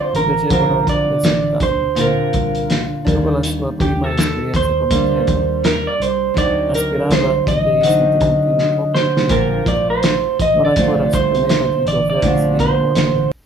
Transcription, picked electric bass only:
0.14 0.43 A1 medium
0.51 1.09 A#1 medium
1.23 1.53 A1 medium
1.60 2.19 D2 medium
2.34 2.93 C2 medium
3.07 3.65 D#2 medium
3.80 4.39 D#2 medium
4.54 4.83 D#2 medium
4.91 5.20 D2 medium
5.28 5.86 D#2 medium
6.00 6.29 C2 medium
6.37 6.95 D2 medium
7.10 7.39 C2 medium
7.47 8.21 A1 medium
8.21 8.79 D2 medium
9.29 9.59 A#1 loud
9.66 10.25 A#1 medium
10.39 10.69 A1 medium
10.77 11.06 A#1 medium
11.14 11.72 C2 medium
11.86 12.15 A1 medium
12.22 12.81 A#1 medium
12.96 13.25 A1 medium

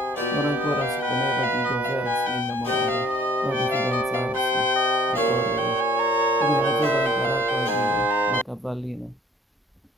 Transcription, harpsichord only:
0.00 0.15 C3 soft
0.00 0.13 D4 soft
0.00 0.14 G#4 soft
0.16 2.37 B2 medium
0.16 2.63 F4 soft
0.16 2.64 G4 soft
2.65 5.13 C3 medium
2.65 5.11 D#4 medium
2.65 5.12 G4 medium
5.15 7.65 A#2 medium
5.15 6.80 C#4 medium
5.15 6.80 G4 medium
6.82 7.64 C4 medium
6.82 7.65 G4 medium
7.66 8.41 G#2 medium
7.66 8.41 C4 medium
7.66 8.41 G#4 medium

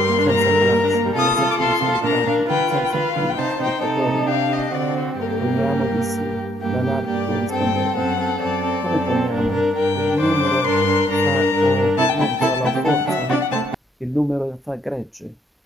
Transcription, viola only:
0.00 0.10 G3 soft
0.09 0.20 A#3 soft
0.18 0.31 D4 medium
0.30 0.42 A#3 soft
0.40 0.53 G3 soft
0.51 0.63 D3 soft
0.62 0.74 G3 soft
0.73 0.85 A#3 soft
0.84 0.96 D4 soft
0.94 1.07 A#3 soft
1.06 1.16 G3 soft
1.17 1.37 F4 medium
1.38 1.59 F4 soft
1.61 1.82 F4 soft
1.83 2.04 F4 soft
2.04 2.26 D4 soft
2.27 2.48 D4 soft
2.48 2.70 F4 soft
2.70 2.92 F4 soft
2.93 3.14 F4 soft
3.15 3.37 F4 soft
3.37 3.59 D#4 soft
3.60 3.80 D#4 soft
3.81 4.28 D#4 soft
4.27 4.73 D4 soft
4.73 5.21 C4 soft
5.20 6.41 A#3 soft
6.62 6.84 A#3 soft
6.85 7.07 A#3 soft
7.07 7.29 A#3 soft
7.30 7.51 A#3 soft
7.52 7.74 C4 soft
7.75 7.96 C4 soft
7.96 8.18 C4 soft
8.18 8.39 C4 soft
8.40 8.63 C4 soft
8.64 8.85 C4 soft
8.85 9.08 C4 soft
9.09 9.31 C4 soft
9.32 9.52 D4 soft
9.52 9.75 D4 soft
9.75 9.97 D4 soft
9.98 10.20 D4 soft
10.20 10.42 D4 soft
10.42 10.64 D4 soft
10.65 10.86 D4 soft
10.87 11.09 D4 soft
11.10 11.31 D4 soft
11.32 11.53 D4 soft
11.54 11.75 D4 soft
11.76 11.97 D4 soft
11.98 12.02 E4 medium
12.21 12.25 A3 soft
12.42 12.47 E4 medium
12.64 12.68 A3 soft
12.75 12.80 C4 soft
12.88 12.92 D4 medium
13.09 13.13 F#3 soft
13.32 13.36 D4 medium
13.55 13.59 A3 soft

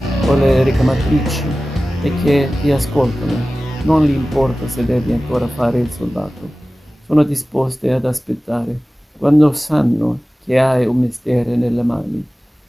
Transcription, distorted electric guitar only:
0.00 0.20 B1 medium
0.00 0.21 F#2 medium
0.00 0.23 B2 medium
0.21 0.71 B1 loud
0.21 0.49 F#2 loud
0.21 0.46 B2 loud
0.47 0.73 F#2 medium
0.47 0.72 B2 medium
0.73 0.98 B1 loud
0.99 1.75 D2 loud
1.75 2.52 F2 loud
2.52 2.77 F#2 loud
2.77 3.28 A2 loud
3.29 3.79 B2 loud
3.81 4.31 E2 loud
4.31 4.82 B2 loud
4.83 5.07 B1 loud
5.08 5.84 D2 loud
5.85 6.61 F2 loud
6.62 6.87 F#2 loud
6.87 7.38 A2 loud
7.39 7.89 B2 loud
7.89 8.40 F#2 loud
8.40 8.91 E2 loud

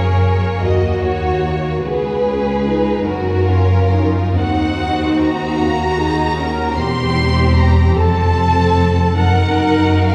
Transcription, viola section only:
0.00 0.60 A#4 soft
0.63 1.85 F#4 soft
1.85 3.05 G#4 soft
3.05 3.47 F#4 soft
3.47 3.92 C#4 soft
3.93 5.59 D#4 medium
5.59 5.98 F#4 soft
5.97 6.37 G#4 soft
6.37 6.77 A#4 medium
6.77 7.94 G4 medium
7.96 9.20 A4 medium
9.19 10.14 A#4 medium

